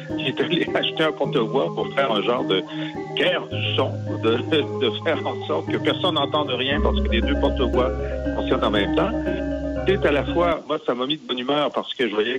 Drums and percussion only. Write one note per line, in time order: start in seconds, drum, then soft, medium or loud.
0.10 kendang high soft
0.10 kendang low soft
0.68 kendang high soft
0.68 kendang low soft
0.81 kendang slap soft
1.10 kendang slap soft
1.24 kendang high soft
1.39 kendang slap soft
1.82 kendang low soft
1.96 kendang slap soft
2.09 kendang high soft
2.24 kendang slap soft
2.38 kendang low soft
2.95 kendang high soft
2.95 kendang low soft
3.09 kendang slap soft
3.24 kendang high soft
3.37 kendang slap soft
3.51 kendang high soft
3.64 kendang slap soft
4.07 kendang low soft
4.19 kendang slap soft
4.33 kendang high soft
4.46 kendang slap soft
4.60 kendang high soft
4.60 kendang low soft
4.74 kendang slap soft
5.00 kendang slap soft
5.14 kendang high soft
5.14 kendang low soft
5.28 kendang slap soft
5.54 kendang slap soft
5.68 kendang high soft
5.82 kendang slap soft
5.95 kendang low soft
6.07 kendang slap soft
6.20 kendang low soft
6.33 kendang slap soft
6.46 kendang high soft
6.58 kendang slap soft
6.71 kendang low medium
7.10 kendang slap soft
7.23 kendang high soft
7.36 kendang slap soft
7.60 kendang slap soft
7.73 kendang high soft
7.99 kendang low soft
8.25 kendang low soft
8.38 kendang slap soft
8.51 kendang high soft
8.51 kendang low soft
8.63 kendang slap soft
8.76 kendang high soft
8.76 kendang low medium
9.14 kendang slap soft
9.27 kendang high soft
9.40 kendang slap soft
9.65 kendang slap soft
10.03 kendang low soft
10.28 kendang low soft
10.41 kendang slap soft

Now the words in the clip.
Il est allé acheter un porte-voix pour faire un genre de guerre du son, de, de faire en sorte que personne n'entende rien parce que les deux porte-voix fonctionnent en même temps. C'est à la fois, moi, ça m'a mis de bonne humeur parce que je voyais